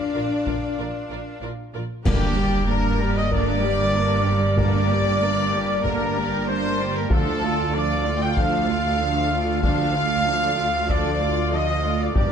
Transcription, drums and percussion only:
0.47 taiko
2.06 concert bass drum, taiko, crash
3.32 taiko
4.58 taiko
5.84 taiko
7.10 taiko
8.37 taiko
9.63 taiko
10.89 taiko
12.16 taiko

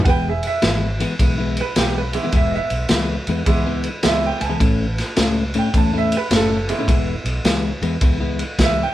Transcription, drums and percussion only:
0.05 kick, ride
0.43 ride
0.62 snare, ride
1.00 ride
1.19 kick, ride
1.57 ride
1.76 snare, ride
2.13 ride
2.32 kick, ride
2.70 ride
2.89 snare, ride
3.27 ride
3.46 kick, ride
3.84 ride
4.03 snare, ride
4.41 ride
4.60 kick, ride
4.98 snare, ride
5.16 snare, ride
5.54 ride
5.74 kick, ride
6.12 ride
6.31 snare, ride
6.69 ride
6.88 kick, ride
7.26 ride
7.45 snare, ride
7.82 ride
8.01 kick, ride
8.39 ride
8.59 kick, snare, ride

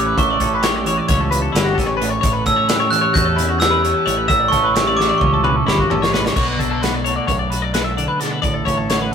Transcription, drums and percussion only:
0.18 kick, closed hi-hat
0.40 kick, closed hi-hat
0.63 snare, closed hi-hat
0.86 closed hi-hat
1.08 kick, snare, closed hi-hat
1.32 closed hi-hat
1.55 snare, closed hi-hat
1.78 kick, snare, closed hi-hat
2.02 closed hi-hat
2.23 kick, closed hi-hat
2.46 kick, closed hi-hat
2.69 snare, closed hi-hat
2.92 closed hi-hat
3.15 kick, closed hi-hat
3.38 closed hi-hat
3.61 snare, closed hi-hat
3.85 closed hi-hat
4.07 closed hi-hat
4.30 kick, closed hi-hat
4.53 kick, closed hi-hat
4.76 snare, closed hi-hat
5.00 snare
5.21 kick, high tom
5.44 mid tom
5.68 snare
5.79 kick
5.91 mid tom
6.03 snare
6.14 snare
6.26 snare
6.36 kick, crash
6.59 kick, closed hi-hat
6.83 snare, closed hi-hat
7.06 closed hi-hat
7.28 kick, closed hi-hat
7.52 closed hi-hat
7.74 snare, closed hi-hat
7.98 closed hi-hat
8.21 snare, closed hi-hat
8.43 kick, closed hi-hat
8.67 kick, closed hi-hat
8.90 snare, closed hi-hat

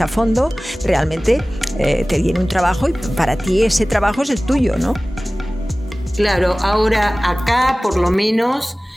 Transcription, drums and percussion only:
0.06 cross-stick
0.35 kick, shaker
0.58 cross-stick
0.73 shaker
0.80 shaker
0.95 shaker
1.03 kick
1.17 cross-stick
1.24 shaker
1.39 kick, cross-stick
1.61 cross-stick, shaker
1.69 shaker
1.84 cross-stick
2.13 kick, shaker
2.36 cross-stick
2.51 kick, shaker
2.58 shaker
2.73 shaker
2.81 kick
2.95 cross-stick
3.03 shaker
3.17 cross-stick
3.40 cross-stick, shaker
3.47 cross-stick, shaker
3.62 cross-stick
3.92 kick, shaker
4.14 cross-stick
4.29 shaker
4.36 shaker
4.51 shaker
4.58 kick
4.73 cross-stick
4.81 shaker
4.95 kick, cross-stick
5.17 cross-stick, shaker
5.25 shaker
5.40 cross-stick
5.69 kick, shaker
5.92 cross-stick
6.06 kick, shaker
6.14 shaker
6.28 shaker
6.36 kick
6.51 cross-stick
6.58 shaker
6.73 cross-stick
6.95 cross-stick, shaker
7.02 cross-stick, shaker
7.17 cross-stick
7.47 kick, shaker
7.69 cross-stick
7.84 shaker
7.91 shaker
8.06 shaker

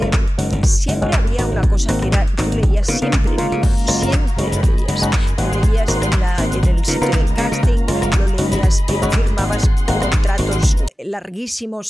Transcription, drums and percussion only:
0.02 cross-stick, closed hi-hat
0.13 kick, clap, closed hi-hat
0.28 closed hi-hat
0.39 open hi-hat
0.53 closed hi-hat
0.63 kick, closed hi-hat
0.89 open hi-hat
1.02 closed hi-hat
1.13 kick, clap, closed hi-hat
1.27 closed hi-hat
1.39 open hi-hat
1.63 kick, closed hi-hat
1.77 closed hi-hat
1.89 cross-stick, open hi-hat
2.02 cross-stick, closed hi-hat
2.13 kick, clap, closed hi-hat
2.28 closed hi-hat
2.38 clap, open hi-hat
2.52 closed hi-hat
2.63 kick, closed hi-hat
2.77 closed hi-hat
2.88 cross-stick, open hi-hat
3.02 closed hi-hat
3.13 kick, clap, closed hi-hat
3.27 closed hi-hat
3.38 open hi-hat
3.52 closed hi-hat
3.63 kick, closed hi-hat, crash, shaker
3.77 closed hi-hat, shaker
3.88 cross-stick, open hi-hat
4.02 cross-stick, closed hi-hat, shaker
4.13 kick, clap, closed hi-hat, shaker
4.27 closed hi-hat, shaker
4.39 open hi-hat
4.52 closed hi-hat, shaker
4.63 kick, closed hi-hat, shaker
4.78 shaker
4.88 open hi-hat
5.02 closed hi-hat, shaker
5.13 kick, clap, closed hi-hat, shaker
5.27 closed hi-hat, shaker
5.38 open hi-hat
5.53 shaker
5.63 kick, closed hi-hat, shaker
5.77 closed hi-hat, shaker
5.88 cross-stick, open hi-hat
6.02 cross-stick, closed hi-hat, shaker
6.13 kick, clap, closed hi-hat, shaker
6.27 closed hi-hat, shaker
6.38 open hi-hat
6.52 closed hi-hat, shaker
6.63 kick, closed hi-hat, shaker
6.78 shaker
6.88 open hi-hat
7.02 closed hi-hat, shaker
7.13 kick, clap, closed hi-hat, shaker
7.27 closed hi-hat, shaker
7.38 open hi-hat
7.53 shaker
7.63 kick, closed hi-hat, shaker
7.77 closed hi-hat, shaker
7.88 cross-stick, open hi-hat
8.02 cross-stick, closed hi-hat, shaker
8.13 kick, clap, closed hi-hat, shaker
8.27 closed hi-hat, shaker
8.38 open hi-hat
8.52 closed hi-hat, shaker
8.63 kick, closed hi-hat, shaker
8.78 shaker
8.88 open hi-hat
9.02 closed hi-hat, shaker
9.13 kick, clap, closed hi-hat, shaker
9.27 closed hi-hat, shaker
9.38 open hi-hat
9.53 shaker
9.63 kick, closed hi-hat, shaker
9.77 closed hi-hat, shaker
9.88 cross-stick, open hi-hat
10.02 cross-stick, closed hi-hat, shaker
10.13 kick, clap, closed hi-hat, shaker
10.26 closed hi-hat, shaker
10.38 open hi-hat
10.52 closed hi-hat, shaker
10.63 kick, closed hi-hat, shaker
10.77 shaker

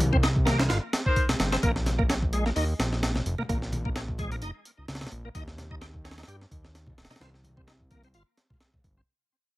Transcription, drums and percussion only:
0.00 closed hi-hat, high conga, low conga
0.13 kick
0.23 snare, closed hi-hat
0.36 kick
0.47 snare, closed hi-hat, high conga
0.60 snare, closed hi-hat
0.70 snare, closed hi-hat
0.93 snare, closed hi-hat
1.06 kick
1.16 kick, closed hi-hat
1.29 snare, closed hi-hat, low conga
1.40 snare, closed hi-hat
1.52 snare, closed hi-hat
1.63 kick, closed hi-hat, high conga
1.76 snare
1.86 snare, closed hi-hat, low conga
1.99 kick
2.10 snare, closed hi-hat
2.23 kick
2.33 closed hi-hat
2.46 snare
2.56 open hi-hat
2.80 snare, closed hi-hat
2.93 snare
3.03 snare, closed hi-hat
3.14 snare, low conga
3.26 closed hi-hat
3.38 low conga
3.49 kick, closed hi-hat, high conga
3.62 snare
3.72 closed hi-hat, high conga, low conga
3.85 kick
3.96 snare, closed hi-hat
4.09 kick
4.18 kick, closed hi-hat, high conga
4.32 closed hi-hat
4.42 closed hi-hat
4.65 closed hi-hat
4.88 snare, closed hi-hat
4.95 snare, closed hi-hat
5.01 snare, closed hi-hat, low conga
5.07 snare, closed hi-hat
5.12 closed hi-hat
5.35 kick, closed hi-hat, high conga
5.48 snare
5.58 snare, closed hi-hat, low conga
5.71 kick
5.82 snare, closed hi-hat
5.94 kick
6.05 snare, closed hi-hat
6.11 snare, closed hi-hat
6.18 snare, closed hi-hat
6.23 snare, closed hi-hat
6.28 closed hi-hat
6.41 snare
6.51 kick, closed hi-hat
6.64 snare
6.75 snare, closed hi-hat
6.86 kick, low conga
6.98 snare, closed hi-hat
7.05 snare, closed hi-hat
7.10 snare, closed hi-hat, low conga
7.16 snare, closed hi-hat
7.20 snare, closed hi-hat, high conga
7.34 snare
7.44 closed hi-hat, high conga, low conga
7.57 kick
7.68 snare, closed hi-hat
7.80 kick
7.91 kick, closed hi-hat, high conga
8.03 closed hi-hat
8.14 closed hi-hat
8.37 snare, closed hi-hat
8.50 kick, low conga
8.60 snare, closed hi-hat
8.74 kick, low conga
8.84 kick, closed hi-hat

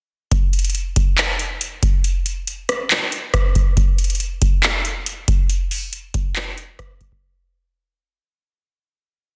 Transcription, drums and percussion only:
0.32 kick, closed hi-hat
0.53 closed hi-hat
0.59 closed hi-hat
0.65 closed hi-hat
0.70 closed hi-hat
0.75 closed hi-hat
0.96 kick, closed hi-hat
1.18 clap, closed hi-hat
1.39 closed hi-hat
1.61 closed hi-hat
1.83 kick, closed hi-hat
2.04 closed hi-hat
2.26 closed hi-hat
2.47 closed hi-hat
2.69 cross-stick, closed hi-hat
2.90 clap, closed hi-hat
3.12 closed hi-hat
3.34 kick, cross-stick, closed hi-hat
3.55 kick, closed hi-hat
3.77 kick, closed hi-hat
3.98 closed hi-hat
4.04 closed hi-hat
4.10 closed hi-hat
4.15 closed hi-hat
4.20 closed hi-hat
4.42 kick, closed hi-hat
4.63 clap, closed hi-hat
4.85 closed hi-hat
5.06 closed hi-hat
5.28 kick, closed hi-hat
5.50 closed hi-hat
5.71 open hi-hat
5.93 closed hi-hat
6.14 kick, closed hi-hat
6.36 clap, closed hi-hat
6.58 closed hi-hat
6.79 kick, cross-stick, closed hi-hat
7.01 kick, closed hi-hat
7.12 kick

